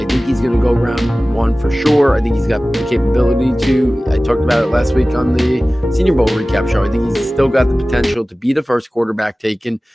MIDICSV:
0, 0, Header, 1, 6, 480
1, 0, Start_track
1, 0, Tempo, 441176
1, 584, Time_signature, 4, 2, 24, 8
1, 8859, End_track
2, 0, Start_track
2, 0, Title_t, "Soft synth lead"
2, 0, Program_c, 0, 80
2, 2505, Note_on_c, 0, 70, 97
2, 2748, Note_on_c, 0, 68, 87
2, 2764, Note_off_c, 0, 70, 0
2, 2983, Note_off_c, 0, 68, 0
2, 2990, Note_on_c, 0, 70, 94
2, 3210, Note_off_c, 0, 70, 0
2, 3227, Note_on_c, 0, 70, 99
2, 3449, Note_off_c, 0, 70, 0
2, 3465, Note_on_c, 0, 73, 108
2, 3706, Note_on_c, 0, 70, 98
2, 3722, Note_off_c, 0, 73, 0
2, 3944, Note_on_c, 0, 68, 94
2, 3960, Note_off_c, 0, 70, 0
2, 4186, Note_on_c, 0, 67, 95
2, 4203, Note_off_c, 0, 68, 0
2, 4660, Note_on_c, 0, 70, 88
2, 4676, Note_off_c, 0, 67, 0
2, 4895, Note_off_c, 0, 70, 0
2, 4901, Note_on_c, 0, 70, 84
2, 5349, Note_off_c, 0, 70, 0
2, 6343, Note_on_c, 0, 70, 94
2, 6581, Note_on_c, 0, 68, 89
2, 6598, Note_off_c, 0, 70, 0
2, 6821, Note_on_c, 0, 70, 100
2, 6838, Note_off_c, 0, 68, 0
2, 7057, Note_off_c, 0, 70, 0
2, 7063, Note_on_c, 0, 70, 103
2, 7287, Note_off_c, 0, 70, 0
2, 7303, Note_on_c, 0, 73, 109
2, 7541, Note_on_c, 0, 70, 98
2, 7557, Note_off_c, 0, 73, 0
2, 7784, Note_on_c, 0, 68, 94
2, 7800, Note_off_c, 0, 70, 0
2, 7859, Note_on_c, 0, 67, 78
2, 7875, Note_off_c, 0, 68, 0
2, 7933, Note_on_c, 0, 68, 94
2, 7949, Note_off_c, 0, 67, 0
2, 8262, Note_on_c, 0, 67, 91
2, 8278, Note_off_c, 0, 68, 0
2, 8505, Note_on_c, 0, 68, 82
2, 8522, Note_off_c, 0, 67, 0
2, 8742, Note_off_c, 0, 68, 0
2, 8748, Note_on_c, 0, 68, 79
2, 8859, Note_off_c, 0, 68, 0
2, 8859, End_track
3, 0, Start_track
3, 0, Title_t, "Synth keys"
3, 0, Program_c, 1, 88
3, 0, Note_on_c, 1, 61, 90
3, 0, Note_on_c, 1, 65, 80
3, 0, Note_on_c, 1, 70, 100
3, 145, Note_off_c, 1, 70, 0
3, 146, Note_off_c, 1, 61, 0
3, 146, Note_off_c, 1, 65, 0
3, 584, Note_on_c, 1, 70, 97
3, 585, Note_on_c, 1, 61, 88
3, 585, Note_on_c, 1, 65, 81
3, 870, Note_off_c, 1, 61, 0
3, 870, Note_off_c, 1, 65, 0
3, 870, Note_off_c, 1, 70, 0
3, 945, Note_on_c, 1, 61, 87
3, 945, Note_on_c, 1, 65, 76
3, 945, Note_on_c, 1, 70, 94
3, 1610, Note_off_c, 1, 61, 0
3, 1610, Note_off_c, 1, 65, 0
3, 1610, Note_off_c, 1, 70, 0
3, 1784, Note_on_c, 1, 61, 91
3, 1784, Note_on_c, 1, 65, 78
3, 1785, Note_on_c, 1, 70, 97
3, 2023, Note_on_c, 1, 82, 72
3, 2247, Note_off_c, 1, 82, 0
3, 2263, Note_on_c, 1, 80, 66
3, 2355, Note_off_c, 1, 61, 0
3, 2355, Note_off_c, 1, 65, 0
3, 2355, Note_off_c, 1, 70, 0
3, 2487, Note_off_c, 1, 80, 0
3, 2503, Note_on_c, 1, 65, 65
3, 2503, Note_on_c, 1, 70, 80
3, 2504, Note_on_c, 1, 61, 71
3, 3074, Note_off_c, 1, 65, 0
3, 3074, Note_off_c, 1, 70, 0
3, 3075, Note_off_c, 1, 61, 0
3, 3223, Note_on_c, 1, 61, 71
3, 3224, Note_on_c, 1, 65, 66
3, 3224, Note_on_c, 1, 70, 80
3, 3319, Note_off_c, 1, 61, 0
3, 3319, Note_off_c, 1, 65, 0
3, 3319, Note_off_c, 1, 70, 0
3, 3343, Note_on_c, 1, 61, 70
3, 3343, Note_on_c, 1, 65, 66
3, 3344, Note_on_c, 1, 70, 82
3, 4105, Note_off_c, 1, 61, 0
3, 4105, Note_off_c, 1, 65, 0
3, 4105, Note_off_c, 1, 70, 0
3, 4422, Note_on_c, 1, 70, 80
3, 4423, Note_on_c, 1, 63, 71
3, 4423, Note_on_c, 1, 67, 67
3, 4994, Note_off_c, 1, 63, 0
3, 4994, Note_off_c, 1, 67, 0
3, 4994, Note_off_c, 1, 70, 0
3, 5144, Note_on_c, 1, 63, 73
3, 5144, Note_on_c, 1, 67, 67
3, 5144, Note_on_c, 1, 72, 80
3, 5429, Note_off_c, 1, 63, 0
3, 5429, Note_off_c, 1, 67, 0
3, 5429, Note_off_c, 1, 72, 0
3, 5503, Note_on_c, 1, 70, 94
3, 5504, Note_on_c, 1, 63, 85
3, 5504, Note_on_c, 1, 67, 78
3, 6170, Note_off_c, 1, 63, 0
3, 6170, Note_off_c, 1, 67, 0
3, 6170, Note_off_c, 1, 70, 0
3, 6343, Note_on_c, 1, 65, 68
3, 6343, Note_on_c, 1, 70, 83
3, 6344, Note_on_c, 1, 61, 74
3, 6914, Note_off_c, 1, 65, 0
3, 6914, Note_off_c, 1, 70, 0
3, 6915, Note_off_c, 1, 61, 0
3, 7062, Note_on_c, 1, 61, 75
3, 7062, Note_on_c, 1, 65, 66
3, 7062, Note_on_c, 1, 70, 80
3, 7158, Note_off_c, 1, 61, 0
3, 7158, Note_off_c, 1, 65, 0
3, 7158, Note_off_c, 1, 70, 0
3, 7183, Note_on_c, 1, 61, 75
3, 7183, Note_on_c, 1, 65, 67
3, 7183, Note_on_c, 1, 70, 81
3, 7944, Note_off_c, 1, 61, 0
3, 7944, Note_off_c, 1, 65, 0
3, 7944, Note_off_c, 1, 70, 0
3, 8263, Note_on_c, 1, 60, 73
3, 8263, Note_on_c, 1, 65, 67
3, 8263, Note_on_c, 1, 68, 83
3, 8834, Note_off_c, 1, 60, 0
3, 8834, Note_off_c, 1, 65, 0
3, 8834, Note_off_c, 1, 68, 0
3, 8859, End_track
4, 0, Start_track
4, 0, Title_t, "Analog synth pad"
4, 0, Program_c, 2, 89
4, 0, Note_on_c, 2, 49, 81
4, 0, Note_on_c, 2, 53, 76
4, 0, Note_on_c, 2, 58, 72
4, 0, Note_on_c, 2, 65, 89
4, 2465, Note_off_c, 2, 53, 0
4, 2465, Note_off_c, 2, 65, 0
4, 2466, Note_off_c, 2, 49, 0
4, 2466, Note_off_c, 2, 58, 0
4, 2505, Note_on_c, 2, 49, 80
4, 2505, Note_on_c, 2, 53, 74
4, 2505, Note_on_c, 2, 58, 73
4, 2505, Note_on_c, 2, 65, 85
4, 4405, Note_off_c, 2, 49, 0
4, 4405, Note_off_c, 2, 65, 0
4, 4406, Note_off_c, 2, 53, 0
4, 4421, Note_on_c, 2, 51, 79
4, 4423, Note_on_c, 2, 55, 71
4, 4424, Note_on_c, 2, 67, 86
4, 6306, Note_off_c, 2, 58, 0
4, 6323, Note_off_c, 2, 51, 0
4, 6324, Note_off_c, 2, 55, 0
4, 6325, Note_off_c, 2, 67, 0
4, 6341, Note_on_c, 2, 53, 73
4, 6341, Note_on_c, 2, 58, 73
4, 6342, Note_on_c, 2, 49, 82
4, 6343, Note_on_c, 2, 65, 88
4, 8243, Note_off_c, 2, 58, 0
4, 8244, Note_off_c, 2, 49, 0
4, 8263, Note_on_c, 2, 48, 79
4, 8264, Note_on_c, 2, 56, 76
4, 8859, Note_off_c, 2, 48, 0
4, 8859, Note_off_c, 2, 53, 0
4, 8859, Note_off_c, 2, 56, 0
4, 8859, Note_off_c, 2, 65, 0
4, 8859, End_track
5, 0, Start_track
5, 0, Title_t, "Analog synth bass"
5, 0, Program_c, 3, 38
5, 104, Note_on_c, 3, 34, 104
5, 214, Note_off_c, 3, 34, 0
5, 346, Note_on_c, 3, 32, 88
5, 454, Note_off_c, 3, 32, 0
5, 585, Note_on_c, 3, 34, 99
5, 694, Note_off_c, 3, 34, 0
5, 826, Note_on_c, 3, 46, 104
5, 934, Note_off_c, 3, 46, 0
5, 1065, Note_on_c, 3, 34, 105
5, 1174, Note_off_c, 3, 34, 0
5, 1186, Note_on_c, 3, 46, 99
5, 1294, Note_off_c, 3, 46, 0
5, 1303, Note_on_c, 3, 34, 97
5, 1413, Note_off_c, 3, 34, 0
5, 1542, Note_on_c, 3, 34, 104
5, 1652, Note_off_c, 3, 34, 0
5, 1784, Note_on_c, 3, 34, 101
5, 1893, Note_off_c, 3, 34, 0
5, 2024, Note_on_c, 3, 34, 101
5, 2133, Note_off_c, 3, 34, 0
5, 2264, Note_on_c, 3, 32, 89
5, 2373, Note_off_c, 3, 32, 0
5, 2504, Note_on_c, 3, 34, 108
5, 2613, Note_off_c, 3, 34, 0
5, 2624, Note_on_c, 3, 34, 97
5, 2733, Note_off_c, 3, 34, 0
5, 2864, Note_on_c, 3, 34, 105
5, 2973, Note_off_c, 3, 34, 0
5, 2983, Note_on_c, 3, 34, 105
5, 3093, Note_off_c, 3, 34, 0
5, 3221, Note_on_c, 3, 34, 104
5, 3332, Note_off_c, 3, 34, 0
5, 3342, Note_on_c, 3, 34, 103
5, 3452, Note_off_c, 3, 34, 0
5, 3462, Note_on_c, 3, 34, 100
5, 3572, Note_off_c, 3, 34, 0
5, 3702, Note_on_c, 3, 34, 101
5, 3812, Note_off_c, 3, 34, 0
5, 3823, Note_on_c, 3, 34, 98
5, 3933, Note_off_c, 3, 34, 0
5, 3943, Note_on_c, 3, 34, 99
5, 4053, Note_off_c, 3, 34, 0
5, 4184, Note_on_c, 3, 34, 103
5, 4293, Note_off_c, 3, 34, 0
5, 4424, Note_on_c, 3, 39, 102
5, 4533, Note_off_c, 3, 39, 0
5, 4542, Note_on_c, 3, 39, 94
5, 4653, Note_off_c, 3, 39, 0
5, 4783, Note_on_c, 3, 39, 93
5, 4893, Note_off_c, 3, 39, 0
5, 4903, Note_on_c, 3, 39, 98
5, 5013, Note_off_c, 3, 39, 0
5, 5141, Note_on_c, 3, 39, 100
5, 5252, Note_off_c, 3, 39, 0
5, 5263, Note_on_c, 3, 39, 99
5, 5373, Note_off_c, 3, 39, 0
5, 5382, Note_on_c, 3, 39, 106
5, 5492, Note_off_c, 3, 39, 0
5, 5623, Note_on_c, 3, 39, 101
5, 5733, Note_off_c, 3, 39, 0
5, 5745, Note_on_c, 3, 39, 95
5, 5854, Note_off_c, 3, 39, 0
5, 5864, Note_on_c, 3, 39, 98
5, 5974, Note_off_c, 3, 39, 0
5, 6104, Note_on_c, 3, 39, 103
5, 6213, Note_off_c, 3, 39, 0
5, 6344, Note_on_c, 3, 34, 109
5, 6453, Note_off_c, 3, 34, 0
5, 6463, Note_on_c, 3, 34, 93
5, 6573, Note_off_c, 3, 34, 0
5, 6704, Note_on_c, 3, 34, 93
5, 6813, Note_off_c, 3, 34, 0
5, 6824, Note_on_c, 3, 34, 99
5, 6933, Note_off_c, 3, 34, 0
5, 7062, Note_on_c, 3, 34, 97
5, 7172, Note_off_c, 3, 34, 0
5, 7183, Note_on_c, 3, 34, 98
5, 7293, Note_off_c, 3, 34, 0
5, 7302, Note_on_c, 3, 34, 102
5, 7412, Note_off_c, 3, 34, 0
5, 7544, Note_on_c, 3, 34, 98
5, 7653, Note_off_c, 3, 34, 0
5, 7664, Note_on_c, 3, 34, 92
5, 7773, Note_off_c, 3, 34, 0
5, 7783, Note_on_c, 3, 34, 104
5, 7893, Note_off_c, 3, 34, 0
5, 8024, Note_on_c, 3, 34, 98
5, 8133, Note_off_c, 3, 34, 0
5, 8265, Note_on_c, 3, 29, 100
5, 8374, Note_off_c, 3, 29, 0
5, 8385, Note_on_c, 3, 29, 92
5, 8494, Note_off_c, 3, 29, 0
5, 8624, Note_on_c, 3, 29, 95
5, 8733, Note_off_c, 3, 29, 0
5, 8743, Note_on_c, 3, 29, 99
5, 8853, Note_off_c, 3, 29, 0
5, 8859, End_track
6, 0, Start_track
6, 0, Title_t, "Drums"
6, 103, Note_on_c, 9, 38, 113
6, 212, Note_off_c, 9, 38, 0
6, 585, Note_on_c, 9, 36, 116
6, 693, Note_off_c, 9, 36, 0
6, 1063, Note_on_c, 9, 38, 112
6, 1172, Note_off_c, 9, 38, 0
6, 1302, Note_on_c, 9, 36, 89
6, 1411, Note_off_c, 9, 36, 0
6, 1543, Note_on_c, 9, 36, 93
6, 1651, Note_off_c, 9, 36, 0
6, 2022, Note_on_c, 9, 38, 111
6, 2130, Note_off_c, 9, 38, 0
6, 2264, Note_on_c, 9, 36, 99
6, 2373, Note_off_c, 9, 36, 0
6, 2504, Note_on_c, 9, 36, 118
6, 2613, Note_off_c, 9, 36, 0
6, 2983, Note_on_c, 9, 38, 108
6, 3092, Note_off_c, 9, 38, 0
6, 3221, Note_on_c, 9, 36, 91
6, 3330, Note_off_c, 9, 36, 0
6, 3462, Note_on_c, 9, 36, 92
6, 3571, Note_off_c, 9, 36, 0
6, 3942, Note_on_c, 9, 38, 111
6, 4051, Note_off_c, 9, 38, 0
6, 4424, Note_on_c, 9, 36, 111
6, 4533, Note_off_c, 9, 36, 0
6, 4903, Note_on_c, 9, 38, 109
6, 5012, Note_off_c, 9, 38, 0
6, 5141, Note_on_c, 9, 36, 89
6, 5250, Note_off_c, 9, 36, 0
6, 5382, Note_on_c, 9, 36, 92
6, 5491, Note_off_c, 9, 36, 0
6, 5863, Note_on_c, 9, 38, 109
6, 5972, Note_off_c, 9, 38, 0
6, 6104, Note_on_c, 9, 36, 101
6, 6212, Note_off_c, 9, 36, 0
6, 6344, Note_on_c, 9, 36, 118
6, 6452, Note_off_c, 9, 36, 0
6, 6824, Note_on_c, 9, 38, 111
6, 6933, Note_off_c, 9, 38, 0
6, 7061, Note_on_c, 9, 36, 89
6, 7170, Note_off_c, 9, 36, 0
6, 7302, Note_on_c, 9, 36, 98
6, 7411, Note_off_c, 9, 36, 0
6, 7783, Note_on_c, 9, 38, 105
6, 7891, Note_off_c, 9, 38, 0
6, 8265, Note_on_c, 9, 36, 112
6, 8373, Note_off_c, 9, 36, 0
6, 8744, Note_on_c, 9, 38, 109
6, 8853, Note_off_c, 9, 38, 0
6, 8859, End_track
0, 0, End_of_file